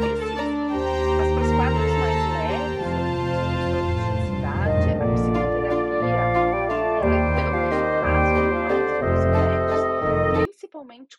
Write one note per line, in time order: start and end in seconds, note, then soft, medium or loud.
0.00 0.19 A#4 medium
0.00 0.10 D5 medium
0.00 0.18 A#5 medium
0.00 0.10 A#5 medium
0.18 0.27 A4 medium
0.18 0.36 A5 medium
0.37 0.72 D4 medium
0.37 0.73 D5 medium
0.37 0.46 D5 soft
0.37 0.46 A#5 soft
0.71 2.78 D#2 medium
0.71 1.43 G4 medium
0.71 1.39 C5 medium
0.71 1.41 G5 medium
0.71 1.39 A#5 soft
1.42 1.76 A#4 medium
1.42 2.45 C5 soft
1.42 1.75 A#5 medium
1.42 2.45 A#5 medium
1.76 2.46 A4 medium
1.76 2.47 A5 medium
2.47 2.83 G4 medium
2.47 2.81 C5 soft
2.47 2.82 G5 medium
2.47 2.82 A#5 soft
2.81 4.79 F1 soft
2.81 3.14 F2 soft
2.81 2.89 F2 soft
2.81 4.65 F4 medium
2.81 4.79 C5 medium
2.81 4.64 F5 medium
2.81 4.79 A5 medium
2.90 2.97 F2 soft
3.06 3.13 F2 soft
3.14 3.22 F2 soft
3.14 3.87 F2 medium
3.23 3.31 F2 soft
3.32 3.39 F2 soft
3.40 3.47 F2 soft
3.48 3.55 F2 soft
3.64 3.71 F2 soft
3.73 3.80 F2 soft
3.81 3.88 F2 soft
3.89 3.95 F2 soft
3.89 4.27 A2 medium
3.96 4.03 F2 soft
4.04 4.10 F2 soft
4.12 4.18 F2 medium
4.20 4.26 F2 medium
4.27 4.35 F2 medium
4.27 4.82 G2 soft
4.36 4.44 F2 medium
4.45 4.52 F2 medium
4.53 4.59 F2 medium
4.60 4.68 F2 medium
4.65 5.01 D#3 medium
4.65 4.97 D#5 medium
4.69 4.76 F2 medium
4.77 4.85 F2 medium
4.83 5.00 F2 soft
4.83 4.93 F2 medium
4.99 5.28 A#1 medium
4.99 5.28 A#2 medium
4.99 6.02 D3 medium
4.99 6.99 F4 medium
4.99 6.04 D5 medium
4.99 7.04 D5 medium
5.34 5.42 D4 medium
5.34 5.47 D4 soft
5.34 5.47 F4 soft
5.34 5.43 F4 medium
5.34 5.42 F5 soft
5.69 5.77 D4 soft
5.69 5.82 D4 soft
5.69 5.79 F4 medium
5.69 5.83 F4 soft
5.69 5.78 F5 soft
6.01 6.30 A#1 medium
6.01 6.29 A#2 medium
6.01 6.55 F3 medium
6.01 6.54 F5 medium
6.35 6.48 D4 soft
6.35 6.44 D4 medium
6.35 6.43 F4 medium
6.35 6.48 F4 soft
6.35 6.43 F5 soft
6.53 6.71 G3 medium
6.53 6.68 G5 medium
6.69 7.04 A3 medium
6.69 6.78 D4 soft
6.69 6.82 D4 soft
6.69 6.81 F4 soft
6.69 6.78 F4 soft
6.69 6.79 F5 soft
6.69 7.01 A5 medium
7.02 7.30 D#2 medium
7.02 7.53 G3 medium
7.02 8.98 G4 medium
7.02 9.01 C5 medium
7.02 7.55 G5 medium
7.35 7.48 C4 soft
7.35 7.44 C4 medium
7.35 7.48 G4 soft
7.35 7.45 G4 medium
7.35 7.45 D#5 soft
7.53 7.70 F3 medium
7.53 7.73 F5 medium
7.70 8.04 D#3 medium
7.70 7.82 C4 soft
7.70 7.79 C4 medium
7.70 7.82 G4 soft
7.70 7.80 G4 soft
7.70 7.79 D#5 soft
7.70 8.02 D#5 medium
8.03 8.30 D#2 medium
8.03 8.54 G3 medium
8.03 8.52 G5 medium
8.36 8.49 C4 soft
8.36 8.45 C4 medium
8.36 8.44 G4 medium
8.36 8.48 G4 soft
8.36 8.45 D#5 soft
8.53 8.69 F3 medium
8.53 8.72 F5 medium
8.69 9.03 D3 medium
8.69 8.81 C4 soft
8.69 8.78 C4 soft
8.69 8.81 G4 medium
8.69 8.78 G4 medium
8.69 9.05 D5 medium
8.69 8.78 D#5 soft
9.01 9.29 F1 medium
9.01 9.29 F2 medium
9.01 10.01 C3 medium
9.01 10.45 A4 medium
9.01 9.71 C5 medium
9.01 10.45 D#5 medium
9.34 9.43 C4 medium
9.34 9.47 D#4 soft
9.34 9.42 A4 medium
9.34 9.48 A4 soft
9.34 9.44 D#5 medium
9.68 9.78 C4 medium
9.68 9.81 D#4 medium
9.68 9.80 A4 medium
9.68 9.79 A4 soft
9.68 9.78 D#5 soft
10.02 10.29 F1 medium
10.02 10.28 F2 medium
10.02 10.45 D#3 medium
10.02 10.45 D#5 medium
10.33 10.43 C4 medium
10.33 10.45 D#4 medium
10.33 10.45 A4 medium
10.33 10.43 A4 medium
10.33 10.43 D#5 soft